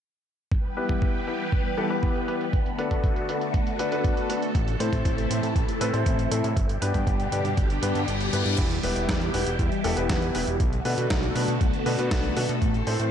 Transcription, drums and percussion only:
0.52 kick, closed hi-hat
0.64 closed hi-hat
0.77 closed hi-hat
0.89 kick, closed hi-hat
1.02 kick, closed hi-hat
1.15 closed hi-hat
1.27 closed hi-hat
1.40 closed hi-hat
1.52 kick, closed hi-hat
1.65 closed hi-hat
1.78 closed hi-hat
1.90 closed hi-hat
2.03 kick, closed hi-hat
2.15 closed hi-hat
2.28 closed hi-hat
2.41 closed hi-hat
2.53 kick, closed hi-hat
2.66 closed hi-hat
2.79 closed hi-hat
2.91 kick, closed hi-hat
3.04 kick, closed hi-hat
3.16 closed hi-hat
3.29 closed hi-hat
3.41 closed hi-hat
3.54 kick, closed hi-hat
3.67 closed hi-hat
3.79 closed hi-hat
3.92 closed hi-hat
4.04 kick, closed hi-hat
4.17 closed hi-hat
4.30 closed hi-hat
4.42 closed hi-hat
4.55 kick, closed hi-hat
4.68 closed hi-hat
4.80 closed hi-hat
4.93 kick, closed hi-hat
5.05 kick, closed hi-hat
5.18 closed hi-hat
5.31 closed hi-hat
5.43 closed hi-hat
5.56 kick, closed hi-hat
5.68 closed hi-hat
5.81 closed hi-hat
5.94 closed hi-hat
6.06 kick, closed hi-hat
6.19 closed hi-hat
6.32 closed hi-hat
6.44 closed hi-hat
6.57 kick, closed hi-hat
6.69 closed hi-hat
6.82 closed hi-hat
6.94 kick, closed hi-hat
7.07 kick, closed hi-hat
7.20 closed hi-hat
7.32 closed hi-hat
7.45 closed hi-hat
7.57 kick, closed hi-hat
7.70 closed hi-hat
7.83 closed hi-hat
7.95 closed hi-hat
8.08 closed hi-hat
8.21 closed hi-hat
8.33 closed hi-hat
8.46 closed hi-hat
8.58 kick, closed hi-hat, crash
8.71 closed hi-hat
8.83 open hi-hat
8.96 closed hi-hat
9.09 kick, snare, closed hi-hat
9.21 closed hi-hat
9.34 open hi-hat
9.47 closed hi-hat
9.59 kick, closed hi-hat
9.72 closed hi-hat
9.84 open hi-hat
9.97 closed hi-hat
10.09 kick, snare, closed hi-hat
10.22 closed hi-hat
10.35 open hi-hat
10.47 closed hi-hat
10.60 kick, closed hi-hat
10.73 closed hi-hat
10.85 open hi-hat
10.98 closed hi-hat
11.10 kick, snare, closed hi-hat
11.23 closed hi-hat
11.36 open hi-hat
11.48 closed hi-hat
11.61 kick, closed hi-hat
11.73 closed hi-hat
11.86 open hi-hat
11.99 closed hi-hat
12.11 kick, snare, closed hi-hat
12.24 closed hi-hat
12.37 open hi-hat
12.49 closed hi-hat
12.62 kick, closed hi-hat
12.74 closed hi-hat
12.87 open hi-hat
13.00 closed hi-hat

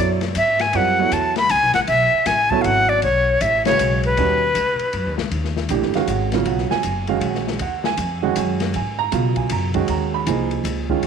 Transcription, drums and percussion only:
0.21 snare, ride
0.35 hi-hat pedal, ride
0.59 snare, ride
0.73 ride
1.12 hi-hat pedal, ride
1.36 snare, ride
1.49 hi-hat pedal, ride
1.74 snare, ride
1.87 ride
2.26 snare, hi-hat pedal, ride
2.51 kick
2.64 ride
3.02 ride
3.41 hi-hat pedal, ride
3.65 snare, ride
3.79 hi-hat pedal, ride
4.03 ride
4.17 ride
4.55 hi-hat pedal, ride
4.79 ride
4.93 ride
5.18 snare
5.31 ride
5.45 snare
5.57 snare
5.69 hi-hat pedal, ride
5.82 snare
5.94 snare, ride
6.08 hi-hat pedal, ride
6.32 snare, ride
6.45 ride
6.58 snare
6.71 snare
6.83 hi-hat pedal, ride
7.07 ride
7.21 ride
7.35 snare
7.47 snare
7.59 ride
7.84 snare
7.97 hi-hat pedal, ride
8.36 hi-hat pedal, ride
8.60 snare, ride
8.74 ride
9.12 hi-hat pedal, ride
9.36 kick, ride
9.50 ride
9.74 kick, ride
9.88 ride
10.27 hi-hat pedal, ride
10.51 ride
10.65 hi-hat pedal, ride
10.90 kick
11.03 ride

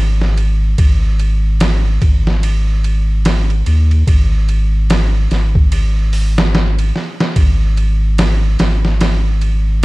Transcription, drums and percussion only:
0.22 snare
0.37 ride
0.78 kick, ride
1.19 ride
1.60 snare, ride
2.02 kick, ride
2.27 snare
2.43 ride
2.84 ride
3.25 snare, ride
3.50 ride
3.66 ride
3.91 ride
4.07 kick, ride
4.49 ride
4.90 snare, ride
5.31 snare, ride
5.55 kick
5.72 ride
6.13 open hi-hat
6.38 snare
6.55 snare
6.79 ride
6.96 snare
7.20 snare
7.36 kick, ride
7.77 ride
8.18 snare, ride
8.59 snare, ride
8.85 snare
9.01 snare, ride
9.41 ride

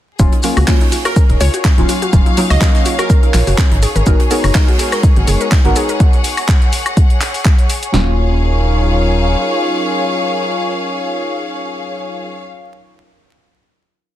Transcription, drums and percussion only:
0.19 kick, closed hi-hat, shaker
0.32 closed hi-hat
0.43 open hi-hat, shaker
0.57 open hi-hat, high woodblock, shaker
0.67 kick, snare, clap, closed hi-hat, open hi-hat, shaker
0.81 closed hi-hat
0.92 open hi-hat, shaker
1.05 snare, closed hi-hat, high woodblock, shaker
1.16 kick, closed hi-hat, shaker
1.30 closed hi-hat
1.41 open hi-hat, shaker
1.54 closed hi-hat, shaker
1.65 kick, snare, clap, closed hi-hat, shaker
1.78 closed hi-hat
1.89 open hi-hat, shaker
2.02 closed hi-hat, shaker
2.13 kick, closed hi-hat, shaker
2.26 closed hi-hat
2.37 open hi-hat, shaker
2.50 open hi-hat, high woodblock, shaker
2.61 kick, snare, clap, closed hi-hat, shaker
2.74 snare, closed hi-hat
2.85 open hi-hat, shaker
2.99 closed hi-hat, high woodblock, shaker
3.10 kick, closed hi-hat, shaker
3.23 closed hi-hat
3.34 clap, open hi-hat, shaker
3.47 open hi-hat, shaker
3.57 kick, snare, clap, shaker
3.71 closed hi-hat
3.82 open hi-hat, shaker
3.96 closed hi-hat, shaker
4.06 kick, closed hi-hat, shaker
4.20 closed hi-hat
4.31 open hi-hat, shaker
4.44 open hi-hat, high woodblock, shaker
4.54 kick, snare, clap, closed hi-hat, open hi-hat, shaker
4.68 closed hi-hat
4.79 open hi-hat, shaker
4.92 snare, closed hi-hat, high woodblock, shaker
5.03 kick, closed hi-hat, shaker
5.16 closed hi-hat
5.27 open hi-hat, shaker
5.41 closed hi-hat, shaker
5.52 kick, snare, clap, closed hi-hat, shaker
5.65 closed hi-hat
5.76 open hi-hat, shaker
5.89 closed hi-hat, shaker
6.00 kick, closed hi-hat, shaker
6.13 closed hi-hat
6.24 open hi-hat, shaker
6.37 open hi-hat, high woodblock, shaker
6.48 kick, clap, closed hi-hat, shaker
6.62 closed hi-hat
6.73 open hi-hat, shaker
6.86 closed hi-hat, high woodblock, shaker
6.97 kick, closed hi-hat, shaker
7.10 closed hi-hat
7.21 clap, open hi-hat, shaker
7.34 open hi-hat, shaker
7.45 kick, clap, closed hi-hat, shaker
7.58 closed hi-hat
7.70 open hi-hat, shaker
7.83 closed hi-hat, shaker
7.94 snare

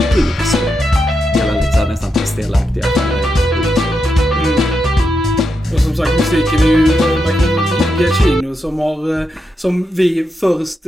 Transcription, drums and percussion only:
0.11 kick, crash
0.39 closed hi-hat
0.52 snare, closed hi-hat
0.80 closed hi-hat
0.92 kick, closed hi-hat
1.21 closed hi-hat
1.34 snare, closed hi-hat
1.61 closed hi-hat
1.74 kick, closed hi-hat
2.01 closed hi-hat
2.14 snare, closed hi-hat
2.42 closed hi-hat
2.54 kick, closed hi-hat
2.82 closed hi-hat
2.95 snare, closed hi-hat
3.22 closed hi-hat
3.35 kick, closed hi-hat
3.63 closed hi-hat
3.75 snare, closed hi-hat
4.03 closed hi-hat
4.16 kick, closed hi-hat
4.44 closed hi-hat
4.57 snare, closed hi-hat
4.84 closed hi-hat
4.97 kick, closed hi-hat
5.24 closed hi-hat
5.37 snare, closed hi-hat
5.64 closed hi-hat
5.77 kick, closed hi-hat
6.05 closed hi-hat
6.18 snare, closed hi-hat
6.45 closed hi-hat
6.58 kick, closed hi-hat
6.85 snare, closed hi-hat
6.98 snare, closed hi-hat
7.26 closed hi-hat
7.39 kick, closed hi-hat
7.66 closed hi-hat
7.79 snare, closed hi-hat
8.06 closed hi-hat
8.20 kick, closed hi-hat

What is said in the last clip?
Sjukt snyggt. Gillar lite så här, nästan pastellaktiga färgerna med husen och så. Det är Mm. jättefint, jättefint. Och som sagt, musiken är ju eh, Michael Giacchino som har, eh, som vi först